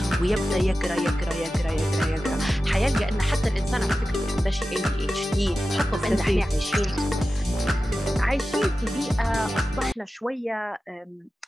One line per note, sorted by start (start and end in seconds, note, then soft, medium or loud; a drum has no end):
0.00 0.35 A#1 medium
0.00 9.92 D3 medium
0.00 7.17 G3 medium
0.00 9.92 G3 medium
0.00 3.42 D4 medium
0.00 9.92 G4 medium
0.00 9.92 D5 medium
0.00 9.92 D6 medium
0.00 closed hi-hat soft
0.00 tambourine medium
0.12 kick loud
0.12 clap loud
0.12 closed hi-hat medium
0.12 tambourine medium
0.27 tambourine soft
0.36 0.72 G1 loud
0.36 0.45 G4 medium
0.36 open hi-hat loud
0.50 0.56 G4 medium
0.50 closed hi-hat soft
0.50 tambourine medium
0.60 kick loud
0.60 closed hi-hat medium
0.60 tambourine medium
0.75 tambourine soft
0.84 cross-stick medium
0.84 open hi-hat loud
0.97 1.14 D4 loud
0.97 cross-stick medium
0.97 open hi-hat medium
0.97 tambourine medium
1.07 kick loud
1.07 clap loud
1.07 closed hi-hat medium
1.07 tambourine medium
1.22 tambourine soft
1.31 cross-stick medium
1.31 open hi-hat loud
1.45 closed hi-hat soft
1.45 tambourine medium
1.54 kick loud
1.54 closed hi-hat medium
1.54 tambourine medium
1.68 1.77 F1 medium
1.68 closed hi-hat soft
1.68 tambourine soft
1.78 2.13 G2 loud
1.78 open hi-hat loud
1.92 closed hi-hat medium
1.92 tambourine medium
2.01 kick loud
2.01 clap loud
2.01 closed hi-hat medium
2.01 tambourine medium
2.16 2.47 G1 loud
2.16 tambourine soft
2.25 2.34 C4 medium
2.25 cross-stick medium
2.25 open hi-hat loud
2.39 2.45 C4 medium
2.39 open hi-hat medium
2.39 tambourine medium
2.49 2.71 G1 loud
2.49 kick loud
2.49 closed hi-hat medium
2.49 tambourine medium
2.64 tambourine soft
2.73 2.95 G1 loud
2.73 open hi-hat loud
2.87 closed hi-hat medium
2.87 tambourine medium
2.96 3.18 G1 loud
2.96 kick loud
2.96 clap loud
2.96 closed hi-hat medium
2.96 tambourine medium
3.11 tambourine soft
3.20 3.42 G1 loud
3.20 open hi-hat loud
3.34 cross-stick medium
3.34 closed hi-hat medium
3.34 tambourine medium
3.43 3.66 G1 loud
3.43 7.20 G4 medium
3.43 kick loud
3.43 closed hi-hat medium
3.43 tambourine medium
3.58 closed hi-hat soft
3.58 tambourine soft
3.67 4.13 A#1 loud
3.67 open hi-hat loud
3.81 closed hi-hat medium
3.81 tambourine medium
3.91 kick loud
3.91 clap loud
3.91 closed hi-hat medium
3.91 tambourine medium
4.06 tambourine soft
4.14 4.50 G1 loud
4.14 4.23 G4 medium
4.14 open hi-hat loud
4.28 4.34 G4 medium
4.28 closed hi-hat medium
4.28 tambourine medium
4.38 kick loud
4.38 closed hi-hat medium
4.38 tambourine medium
4.53 tambourine soft
4.62 cross-stick medium
4.62 open hi-hat loud
4.76 cross-stick medium
4.76 open hi-hat medium
4.76 tambourine medium
4.85 kick loud
4.85 clap loud
4.85 closed hi-hat medium
4.85 tambourine medium
5.00 tambourine soft
5.09 5.56 G4 medium
5.09 cross-stick medium
5.09 open hi-hat loud
5.23 closed hi-hat medium
5.23 tambourine medium
5.32 kick loud
5.32 closed hi-hat medium
5.32 tambourine medium
5.46 5.54 F1 medium
5.46 closed hi-hat soft
5.46 tambourine soft
5.56 5.91 G2 medium
5.56 open hi-hat loud
5.70 closed hi-hat medium
5.70 tambourine medium
5.79 kick loud
5.79 clap loud
5.79 closed hi-hat medium
5.79 tambourine medium
5.93 6.25 G1 loud
5.93 6.00 F4 medium
5.93 closed hi-hat soft
5.93 tambourine soft
6.03 6.12 F4 medium
6.03 cross-stick medium
6.03 open hi-hat loud
6.17 open hi-hat medium
6.17 tambourine medium
6.27 6.62 F1 loud
6.27 kick loud
6.27 closed hi-hat medium
6.27 tambourine medium
6.41 closed hi-hat soft
6.41 tambourine soft
6.50 open hi-hat loud
6.64 closed hi-hat medium
6.64 tambourine medium
6.74 kick loud
6.74 clap loud
6.74 closed hi-hat medium
6.74 tambourine medium
6.88 7.20 G1 medium
6.88 tambourine soft
6.98 7.07 D4 medium
6.98 open hi-hat loud
7.12 7.18 D4 medium
7.12 cross-stick medium
7.12 closed hi-hat medium
7.12 tambourine medium
7.21 7.43 G1 loud
7.21 9.92 F3 medium
7.21 9.92 D4 medium
7.21 kick loud
7.21 closed hi-hat medium
7.21 crash medium
7.21 tambourine medium
7.35 closed hi-hat soft
7.35 tambourine soft
7.45 7.91 A#1 loud
7.45 open hi-hat loud
7.59 closed hi-hat medium
7.59 tambourine medium
7.68 kick loud
7.68 clap loud
7.68 closed hi-hat medium
7.68 tambourine medium
7.83 tambourine soft
7.92 8.28 G1 loud
7.92 8.01 G4 medium
7.92 open hi-hat loud
8.06 8.16 D4 medium
8.06 8.16 G4 medium
8.06 8.12 G4 medium
8.06 8.16 D5 medium
8.06 closed hi-hat soft
8.06 tambourine medium
8.16 kick loud
8.16 closed hi-hat medium
8.16 tambourine medium
8.31 tambourine soft
8.40 cross-stick medium
8.40 open hi-hat loud
8.53 8.63 D4 medium
8.53 8.70 D4 medium
8.53 8.63 G4 medium
8.53 8.63 D5 medium
8.53 cross-stick medium
8.53 open hi-hat medium
8.53 tambourine medium
8.63 kick loud
8.63 clap loud
8.63 closed hi-hat medium
8.63 tambourine medium
8.78 tambourine soft
8.87 cross-stick medium
8.87 open hi-hat loud
9.01 closed hi-hat medium
9.01 tambourine medium
9.10 kick loud
9.10 closed hi-hat medium
9.10 tambourine medium
9.24 9.32 F1 loud
9.24 closed hi-hat soft
9.24 tambourine soft
9.34 9.69 G2 loud
9.34 open hi-hat loud
9.48 closed hi-hat soft
9.48 tambourine medium
9.57 kick loud
9.57 clap loud
9.57 closed hi-hat medium
9.57 tambourine medium
9.72 9.92 G1 medium
9.72 tambourine soft
9.81 9.90 C4 medium
9.81 cross-stick medium
9.81 open hi-hat loud